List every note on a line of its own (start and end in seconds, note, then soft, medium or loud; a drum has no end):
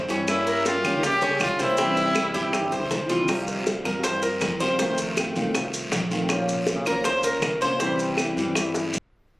0.00 0.78 G2 medium
0.08 0.27 E3 medium
0.08 0.26 G3 medium
0.08 0.27 C4 medium
0.08 0.46 C#4 medium
0.08 0.27 E4 medium
0.08 high bongo soft
0.08 short guiro medium
0.08 maracas soft
0.27 0.64 G3 medium
0.27 0.65 A#3 medium
0.27 0.65 C#4 medium
0.27 0.64 E4 medium
0.27 0.66 G4 medium
0.27 high bongo medium
0.27 long guiro medium
0.27 claves medium
0.27 maracas medium
0.47 0.83 A#4 medium
0.47 maracas soft
0.65 0.84 G3 soft
0.65 0.84 A#3 soft
0.65 0.84 C#4 medium
0.65 1.01 F4 loud
0.65 0.83 G4 medium
0.65 high bongo medium
0.65 short guiro medium
0.65 maracas medium
0.84 1.37 C#2 medium
0.84 1.03 A#3 medium
0.84 1.03 C#4 medium
0.84 1.02 G4 medium
0.84 1.21 G4 medium
0.84 short guiro medium
0.84 claves medium
0.84 maracas soft
1.03 1.39 G3 soft
1.03 1.40 A#3 medium
1.03 1.40 C#4 soft
1.03 1.40 G4 medium
1.03 1.39 G4 loud
1.03 high bongo medium
1.03 long guiro medium
1.03 maracas medium
1.21 1.59 C#4 medium
1.21 maracas soft
1.40 2.29 C2 loud
1.40 1.64 F4 loud
1.40 muted steel-string acoustic guitar stroke medium
1.40 high bongo medium
1.40 low bongo medium
1.40 short guiro medium
1.40 claves medium
1.40 maracas medium
1.59 1.78 A#3 medium
1.59 1.78 C#4 medium
1.59 2.93 E4 loud
1.59 1.78 G4 medium
1.59 1.78 C5 medium
1.59 short guiro medium
1.59 maracas soft
1.77 2.15 C3 medium
1.77 2.14 E3 medium
1.77 2.15 G3 medium
1.77 1.97 C4 medium
1.77 2.16 C4 medium
1.77 2.16 E4 medium
1.77 high bongo medium
1.77 long guiro medium
1.77 maracas medium
1.96 2.34 E4 medium
1.96 high bongo soft
1.96 maracas soft
2.15 2.34 E3 medium
2.15 2.34 G3 medium
2.15 2.34 C4 medium
2.15 2.33 E4 medium
2.15 high bongo medium
2.15 short guiro medium
2.15 claves medium
2.15 maracas medium
2.34 2.70 G2 medium
2.34 2.52 E3 medium
2.34 2.53 G3 medium
2.34 2.53 C4 medium
2.34 2.53 E4 medium
2.34 2.71 G4 medium
2.34 short guiro medium
2.34 maracas soft
2.53 2.90 E3 soft
2.53 2.90 G3 medium
2.53 2.90 C4 medium
2.53 2.91 E4 medium
2.53 high bongo medium
2.53 long guiro medium
2.53 claves medium
2.53 maracas medium
2.72 2.90 C#2 medium
2.72 3.09 C5 medium
2.72 high bongo soft
2.72 maracas soft
2.90 3.79 C2 medium
2.90 muted steel-string acoustic guitar stroke medium
2.90 high bongo medium
2.90 low bongo medium
2.90 short guiro medium
2.90 maracas medium
3.09 3.28 E3 medium
3.09 3.28 G3 medium
3.09 3.28 C4 medium
3.09 3.28 E4 medium
3.09 3.28 F4 medium
3.09 high bongo soft
3.09 short guiro medium
3.09 maracas soft
3.28 3.65 C3 medium
3.28 3.65 F3 medium
3.28 3.66 G3 medium
3.28 3.66 C4 medium
3.28 3.66 F4 medium
3.28 high bongo medium
3.28 long guiro medium
3.28 claves medium
3.28 maracas medium
3.47 maracas medium
3.66 3.84 F3 medium
3.66 3.85 G3 soft
3.66 3.85 C4 medium
3.66 3.84 F4 medium
3.66 high bongo medium
3.66 short guiro medium
3.66 maracas medium
3.84 4.37 G2 medium
3.84 4.03 F3 medium
3.84 4.03 G3 medium
3.84 4.04 C4 medium
3.84 4.03 F4 medium
3.84 4.04 A#4 medium
3.84 short guiro medium
3.84 claves medium
3.84 maracas soft
4.04 4.41 F3 soft
4.04 4.41 G3 medium
4.04 4.41 C4 medium
4.04 4.41 F4 medium
4.04 4.22 C5 medium
4.04 high bongo medium
4.04 long guiro medium
4.04 maracas medium
4.22 4.58 A#4 medium
4.22 maracas medium
4.41 5.30 F2 medium
4.41 muted steel-string acoustic guitar stroke medium
4.41 high bongo medium
4.41 low bongo medium
4.41 short guiro medium
4.41 claves medium
4.41 maracas medium
4.60 4.79 F3 medium
4.60 4.79 G3 medium
4.60 4.79 C4 medium
4.60 4.79 F4 medium
4.60 4.78 C5 medium
4.60 short guiro medium
4.60 maracas soft
4.79 5.16 C3 medium
4.79 5.16 D#3 medium
4.79 5.17 A3 medium
4.79 5.17 C4 medium
4.79 5.17 F4 medium
4.79 4.98 C5 medium
4.79 high bongo medium
4.79 long guiro medium
4.79 maracas medium
4.98 high bongo soft
4.98 maracas medium
5.17 5.35 D#3 medium
5.17 5.36 A3 medium
5.17 5.36 C4 medium
5.17 5.35 F4 medium
5.17 high bongo medium
5.17 short guiro medium
5.17 claves medium
5.17 maracas medium
5.36 5.88 C2 medium
5.36 5.54 D#3 medium
5.36 5.55 A3 medium
5.36 5.55 C4 medium
5.36 5.54 F4 medium
5.36 short guiro medium
5.36 maracas soft
5.55 5.91 D#3 soft
5.55 5.92 A3 soft
5.55 5.92 C4 medium
5.55 5.92 F4 medium
5.55 high bongo medium
5.55 long guiro medium
5.55 claves medium
5.55 maracas medium
5.74 high bongo soft
5.74 maracas medium
5.92 6.81 A#1 loud
5.92 muted steel-string acoustic guitar stroke medium
5.92 high bongo medium
5.92 low bongo medium
5.92 short guiro medium
5.92 maracas medium
6.11 6.30 D#3 medium
6.11 6.30 A3 medium
6.11 6.29 C4 medium
6.11 6.29 F4 medium
6.11 high bongo soft
6.11 short guiro medium
6.11 maracas soft
6.29 6.67 F3 medium
6.29 6.66 A#3 medium
6.29 6.67 C#4 medium
6.29 6.68 F4 medium
6.29 6.68 C5 medium
6.29 high bongo medium
6.29 long guiro medium
6.29 claves medium
6.29 maracas medium
6.49 maracas medium
6.67 6.86 A#3 medium
6.67 6.86 C#4 soft
6.67 6.86 F4 medium
6.67 6.85 C5 medium
6.67 high bongo medium
6.67 short guiro medium
6.67 maracas medium
6.86 7.39 C#2 medium
6.86 7.03 A#3 medium
6.86 7.04 C#4 medium
6.86 7.05 F4 medium
6.86 7.05 A#4 medium
6.86 7.04 C5 medium
6.86 short guiro medium
6.86 claves medium
6.86 maracas soft
7.04 7.42 A#3 soft
7.04 7.42 C#4 soft
7.04 7.42 F4 medium
7.04 7.23 C5 medium
7.04 7.42 C5 medium
7.04 high bongo medium
7.04 long guiro medium
7.04 maracas medium
7.23 7.59 A#4 medium
7.23 maracas medium
7.42 8.31 C2 medium
7.42 muted steel-string acoustic guitar stroke medium
7.42 high bongo medium
7.42 low bongo medium
7.42 short guiro medium
7.42 claves medium
7.42 maracas medium
7.60 7.80 A#3 medium
7.60 7.80 C#4 medium
7.60 7.80 F4 medium
7.60 7.79 C5 medium
7.60 short guiro medium
7.60 maracas soft
7.79 8.17 C3 medium
7.79 8.17 E3 medium
7.79 8.17 G3 medium
7.79 8.18 C4 medium
7.79 8.18 E4 medium
7.79 7.99 C5 medium
7.79 high bongo medium
7.79 long guiro medium
7.79 maracas medium
7.99 high bongo soft
7.99 maracas medium
8.17 8.36 E3 soft
8.17 8.37 G3 medium
8.17 8.36 C4 medium
8.17 8.36 E4 medium
8.17 high bongo medium
8.17 short guiro medium
8.17 claves medium
8.17 maracas medium
8.36 8.89 G2 medium
8.36 8.55 E3 medium
8.36 8.55 G3 medium
8.36 8.55 C4 medium
8.36 8.55 E4 medium
8.36 short guiro medium
8.36 maracas soft
8.55 8.93 E3 soft
8.55 8.93 G3 medium
8.55 8.94 C4 medium
8.55 8.94 E4 medium
8.55 high bongo medium
8.55 long guiro medium
8.55 claves medium
8.55 maracas medium
8.74 high bongo medium
8.74 maracas medium
8.93 8.98 A#1 medium
8.93 muted steel-string acoustic guitar stroke medium
8.93 short guiro medium
8.93 maracas medium